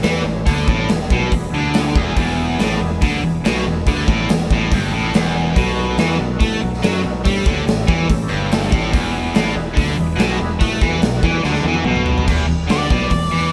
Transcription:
Already playing: A3 C#4 E4 G4
0.03 E2 E3, snare, open hi-hat
0.24 A1 A2
0.45 D2 D3 B3 D4 E4 G#4, kick, open hi-hat
0.67 A1 A2, kick
0.89 E1 E2, snare, open hi-hat
1.10 B1 B2, kick
1.32 E1 E2, kick, open hi-hat
1.54 D2 D3
1.74 snare, open hi-hat
1.95 E1 E2, kick
2.16 E1 E2, kick, open hi-hat
2.58 A1 A2, snare, open hi-hat
2.78 E1 E2
3.01 D2 D3, kick, open hi-hat
3.23 E1 E2
3.45 B1 B2, snare, open hi-hat
3.66 E1 E2
3.85 D2 D3 B3 D4 E4 G#4, kick, open hi-hat
4.08 A1 A2, kick
4.29 E1 E2, snare, open hi-hat
4.50 A1 A2, kick
4.72 G1 G2, kick, open hi-hat
4.93 A1 A2
5.13 E1 E2, snare, open hi-hat
5.54 B1 B2 B3 D#4 F#4 A4, kick, open hi-hat
5.97 E2 E3, snare, open hi-hat
6.19 B1 B2
6.39 A2 A3, kick, open hi-hat
6.60 B1 B2
6.74 snare
6.82 F#2 F#3, snare, open hi-hat
7.03 B1 B2
7.24 G2 G3 C#4 E4 G4 A4, kick, open hi-hat
7.46 D2 D3, kick
7.66 A1 A2, snare, open hi-hat
7.87 E2 E3, kick
8.09 A1 A2, kick, open hi-hat
8.28 G1 G2
8.52 snare, open hi-hat
8.71 A1 A2, kick
8.91 E1 E2 D4 E4 G#4 B4, kick, open hi-hat
9.33 A1 A2, snare, open hi-hat
9.48 snare
9.55 E1 E2
9.73 D2 D3, kick
9.78 open hi-hat
9.96 E1 E2
10.16 B1 B2, snare, open hi-hat
10.39 E1 E2
10.60 A2 A3 D#4 F#4 A4 B4, kick, open hi-hat
10.81 E2 E3, kick
11.02 B1 B2, snare, open hi-hat
11.14 snare
11.23 E2 E3, kick
11.43 D2 D3, snare
11.54 snare
11.63 E2, high tom
11.67 E3
11.74 high tom
11.84 B1 B2, mid tom
11.96 mid tom
12.06 floor tom
12.18 floor tom
12.26 E1 E2 D4 E4 G#4 B4, kick, crash
12.48 E1 E2
12.68 D2 D3 D5, snare, open hi-hat
12.90 B1 B2, kick
13.10 E1 E2, kick, open hi-hat
13.32 E2 E3

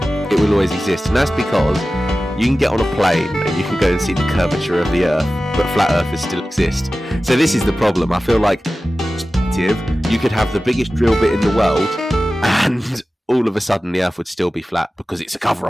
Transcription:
Already playing: G1
0.02 G3 B3 D4 F#4, kick, closed hi-hat
0.25 B3
0.37 D2 A3, snare, closed hi-hat
0.59 A3
0.71 G3 B3 D4 F#4 G4, open hi-hat
1.06 E1 G3 D4 F#4 G4, kick, closed hi-hat
1.40 G3 B3 D4 F#4, closed hi-hat
1.59 D2, kick
1.74 A3 D4 F#4 A4, muted fingered electric bass stroke, snare, closed hi-hat
1.80 B3
1.94 B1
2.09 G3 B3 D4 F#4, kick, closed hi-hat
2.44 D2, closed hi-hat
2.78 G3 B3 D4 F#4, kick, closed hi-hat
2.83 G4
3.01 B4
3.13 A#4, snare, closed hi-hat
3.32 G1 A4
3.46 G3 A3 B3 D4 F#4 G4 A4, open hi-hat
3.70 E4
3.81 G3 D4 F#4 G4, kick, closed hi-hat
3.85 A4
4.01 B1 G4
4.16 D2 G3 B3 D4 E4 F#4, closed hi-hat
4.35 G1 D4, kick
4.49 G3 D4 F#4 G4, snare, closed hi-hat
4.55 G4
4.73 E4
4.85 G3 B3 D4 F#4, kick, closed hi-hat
5.20 D2 B3, closed hi-hat
5.38 G1
5.54 G3 B3 D4 F#4, kick, closed hi-hat
5.89 D2, snare, closed hi-hat
6.22 G3 B3 D4 F#4 G4, snare, closed hi-hat
6.57 C2 A#3 C4 E4 A#4, kick, closed hi-hat
6.92 E3 A#3 C4 G4, closed hi-hat
7.11 A#1, kick
7.25 A#3 C4 E4 A#4, muted fingered electric bass stroke, snare, closed hi-hat
7.46 G2, snare
7.61 E3 A#3 C4 G4, kick, closed hi-hat
7.95 A#1, closed hi-hat
8.30 E3 A#3 C4 G4, kick, closed hi-hat
8.65 snare, closed hi-hat
8.84 E2
8.99 E3 F#3 A#3 C4 E4 F#4 G4, open hi-hat
9.33 B1 A3 C4 D#4 A4, kick, closed hi-hat
9.53 F#2
9.69 A1 D#3 A3 C4 F#4, closed hi-hat
9.88 D#2, kick
10.02 F#3 C4 D#4 F#4, snare, closed hi-hat
10.38 D#3 A3 C4 F#4, kick, closed hi-hat
10.73 A1, closed hi-hat
10.93 D#2
11.07 D#3 A3 C4 F#4, kick, closed hi-hat
11.12 A4
11.30 B4
11.42 B1, snare, closed hi-hat
11.46 A4
11.64 A4
11.75 D#3 A3 C4 D#4 F#4 A4, snare, open hi-hat
11.80 A4
11.98 D#4
12.08 E2 G3 D4 F#4 G4, kick, closed hi-hat
12.13 A4
12.31 G4
12.45 G3 B3 D4 E4 F#4, closed hi-hat

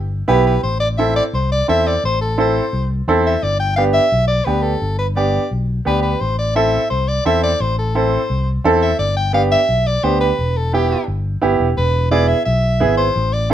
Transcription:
Already playing: G1
0.28 B1 B3 E4 G4 B4
0.47 B4
0.63 A1 C5
0.80 D5
0.97 C4 E4 A4 E5
1.16 D5
1.33 C2 C5
1.52 D5
1.68 E2 C4 E4 A4 E5
1.87 D5
2.04 A1 C5
2.21 A4
2.38 C4 E4 A4 C5
2.73 C2
3.08 E2 C4 E4 A4
3.26 E5
3.43 G1 D5
3.60 G5
3.76 B3 D4 G4 F5
3.93 E5
4.12 B1
4.28 D5
4.45 D2 B3 D4 G4 B4
4.62 A4
4.82 G1
4.99 B4
5.16 B3 D4 G4 D5
5.51 B1
5.85 D2 B3 D4 G4 B4
6.02 B4
6.20 A1 C5
6.39 D5
6.55 C4 E4 A4 E5
6.90 C2 C5
7.08 D5
7.25 E2 C4 E4 A4 E5
7.43 D5
7.60 A1 C5
7.78 A4
7.95 C4 E4 A4 C5
8.30 C2
8.64 E2 C4 E4 A4
8.82 E5
8.99 G1 D5
9.16 G5
9.33 B3 D4 G4 F5
9.51 E5
9.69 B1
9.87 D5
10.03 D2 B3 D4 G4 C5
10.21 B4
10.39 E1
10.57 A4
10.73 B3 E4 G4
11.08 G1
11.42 G1 B3 E4 G4
11.60 E1
11.77 E1 B4
12.11 B3 E4 G#4 D5
12.28 E5
12.45 B1 E5
12.80 G#1 B3 E4 G#4
12.97 C5
13.16 A1
13.33 D5
13.50 C4

